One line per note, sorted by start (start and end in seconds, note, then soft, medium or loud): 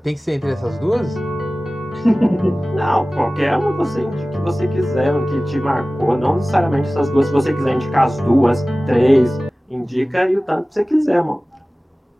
0.42 2.38 G2 soft
0.65 2.12 D3 soft
0.92 1.90 A3 soft
1.16 1.64 F#4 soft
1.39 3.35 B4 soft
1.65 3.10 F#4 soft
1.91 2.62 A3 soft
2.14 2.86 D3 soft
2.39 4.33 G2 soft
2.63 3.83 A3 soft
2.87 4.11 D3 soft
3.12 3.59 F#4 soft
3.36 5.29 B4 soft
3.60 5.04 F#4 soft
3.85 4.58 A3 soft
4.12 4.81 D3 soft
4.34 6.24 G2 soft
4.59 5.76 A3 soft
4.82 5.99 D3 soft
5.05 5.52 F#4 soft
5.31 7.20 B4 soft
5.53 6.97 F#4 soft
5.77 6.47 A3 soft
6.00 6.72 D3 soft
6.25 8.17 G2 soft
6.48 7.69 A3 soft
6.73 7.93 D3 soft
6.98 7.43 F#4 soft
7.21 9.14 B4 soft
7.44 8.23 F#4 soft
7.70 8.66 A3 soft
7.94 8.23 D3 soft
8.18 9.49 G2 soft
8.43 9.49 D3 soft
8.67 9.49 A3 soft
8.93 9.38 D4 soft
9.15 9.49 B4 soft
9.40 9.49 D4 soft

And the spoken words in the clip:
Tem que ser entre essas duas? Não, qualquer uma você que você quiser, que te marcou. Não necessariamente essas duas. Se você quiser indicar as duas, três, indica e o tanto que você quiser, mano.